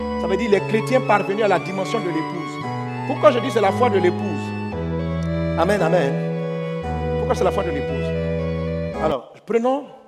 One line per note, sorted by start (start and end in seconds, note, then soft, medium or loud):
0.00 0.48 D2 medium
0.00 0.50 D2 medium
0.00 0.23 A3 soft
0.00 0.23 D4 soft
0.00 0.23 F#4 soft
0.00 0.55 B4 medium
0.00 0.54 B5 medium
0.53 1.54 C#3 medium
0.53 1.61 C#3 medium
0.53 1.55 E4 soft
0.53 1.57 A4 medium
0.53 1.55 A4 soft
0.53 0.81 A5 medium
0.79 1.04 C#6 loud
1.04 1.31 E6 medium
1.32 1.59 C#6 medium
1.57 2.59 D3 medium
1.57 2.63 D3 medium
1.57 2.65 F#4 medium
1.57 1.83 D6 loud
1.84 2.10 C#6 medium
2.10 2.36 B5 medium
2.37 2.62 C#6 medium
2.61 3.64 B2 medium
2.61 3.66 B2 medium
2.61 3.39 F#4 soft
2.61 3.70 G#4 medium
2.61 3.39 A4 soft
2.61 2.88 B5 medium
2.89 3.17 A5 medium
3.16 3.70 C#6 loud
3.67 4.68 G#2 medium
3.67 4.71 G#2 medium
3.67 4.43 F#4 soft
3.67 4.73 F#4 medium
3.67 4.43 A4 medium
3.67 3.94 B5 medium
3.94 4.20 G#5 medium
4.20 4.74 A5 medium
4.72 5.74 E2 medium
4.72 5.77 E2 medium
4.72 5.77 E4 medium
4.72 5.01 B4 medium
4.99 5.25 C#5 medium
5.26 5.80 D5 medium
5.78 6.80 E3 medium
5.78 6.82 E3 medium
5.78 6.54 B3 medium
5.78 6.55 E4 soft
5.78 6.54 G#4 medium
5.78 8.91 B4 loud
5.78 6.07 E5 medium
6.05 6.31 D5 medium
6.32 6.83 C#5 medium
6.84 7.85 D#2 medium
6.84 7.87 D#2 medium
6.84 7.85 B3 soft
6.84 7.85 F#4 soft
6.84 7.86 A4 soft
6.84 7.38 B4 loud
7.37 7.90 F#5 medium
7.88 8.90 E2 medium
7.88 8.93 E2 medium
7.88 8.14 E5 loud
8.15 8.40 D5 medium
8.39 8.68 C#5 medium
8.67 8.94 D5 medium
8.92 9.12 C#2 medium
8.92 9.12 B3 medium
8.92 9.12 E4 soft
8.92 9.12 G#4 medium
8.92 9.12 C#5 medium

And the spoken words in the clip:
Ça veut dire les chrétiens parvenus à la dimension de l'épouse. Pourquoi je dis c'est la foi de l'épouse? Amen, amen. Pourquoi c'est la foi de l'épouse? Alors, prenons